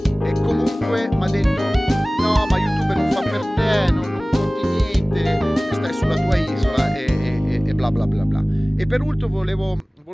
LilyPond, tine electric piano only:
\new Staff \with { instrumentName = "Tine electric piano" } { \time 4/4 \key aes \major \tempo 4 = 98 <bes c' ees' g' aes'>16 <bes c' ees' g' aes'>4 <g bes c' ees' g'>4~ <g bes c' ees' g'>16 <bes c' ees' g' aes'>4 <bes c' ees' g' aes'>8~ | <bes c' ees' g' aes'>8. <g bes c' ees' g'>4 <bes c' ees' g' aes'>4~ <bes c' ees' g' aes'>16 <bes c' ees' g' aes'>4~ | <bes c' ees' g' aes'>16 <bes c' ees' g' aes'>4 <bes c' ees' g' aes'>4~ <bes c' ees' g' aes'>16 <bes c' ees' g' aes'>4 <aes bes c' ees' g'>8~ | <aes bes c' ees' g'>1 | }